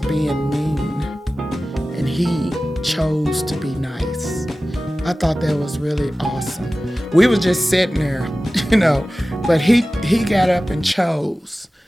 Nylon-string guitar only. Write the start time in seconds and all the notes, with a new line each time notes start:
0.04 B4
0.29 G#4
0.79 G#4
2.53 B4
3.26 F#4
3.51 F#4
4.01 B4
4.26 F#4
4.75 D#4
6.25 G#5
6.36 G5
6.50 F#5
6.63 C#5
6.75 B4
6.87 C#5
6.99 B4
7.12 G#4
7.23 F#4
7.35 G#4
7.49 F#4
9.44 G#5
9.57 F#5
9.69 C#5
9.82 E5
9.95 C#5
10.21 C#5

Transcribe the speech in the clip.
being mean and he chose to be nice. Mm-hmm. I thought that was really awesome. We were just sitting there, you know, but he he got up and chose,